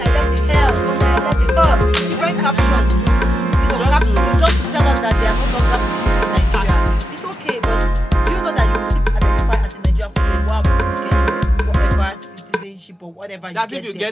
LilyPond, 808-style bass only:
\new Staff \with { instrumentName = "808-style bass" } { \clef bass \time 4/4 \key f \minor \tempo 4 = 95 des,8. f,8 r16 c,16 r16 c,8. des,16 r4 | bes,,8. bes,,8 r16 des,16 r16 bes,,8. c,8 r16 c,16 r16 | f,,8. aes,,8 r16 f,,16 r16 f,,8. aes,,16 r4 | f,,8. f,,8 r16 aes,,16 r16 f,,8. aes,,8 r16 aes,,16 r16 |
des,8. f,8 r16 c,16 r16 c,8. des,16 r4 | }